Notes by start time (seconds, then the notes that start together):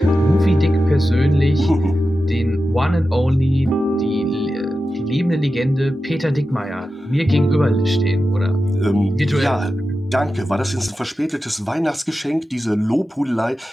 0.02 F2 A3 D4
0.07 D#4 G4
3.66 A3 C4
3.70 D#4 G4
7.26 G2 A#3
7.32 D4 F4
7.38 A4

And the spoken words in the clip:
Movie Dick persönlich, den One and Only, die, die lebende Legende Peter Dickmeier mir gegenüberstehen, oder? Ähm, virtuell. Ja, danke. War das jetzt ein verspätetes Weihnachtsgeschenk, diese Lobhudelei?